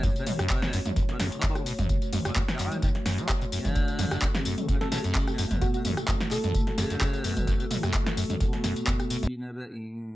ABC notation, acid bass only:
X:1
M:4/4
L:1/16
Q:"Swing 16ths" 1/4=129
K:F#m
V:1 name="Acid bass" clef=bass
F,, z B,, F,, z2 F,, F,, F,, z F,, z F,, z B,, F,, | z2 F,, F,, F,, z F,, z F,, z F,, F, z B,, F,, A,, | z2 F,, F,, F,, z F,, z F,, z B,, F,, z2 F,, F,, | F,, z F,, z F,, z B,, F,, z2 F,, F,, F,, z F,, z |
F,, z B,, F,, z2 F,, F,, F,, z F,, z F,, z B,, F,, |]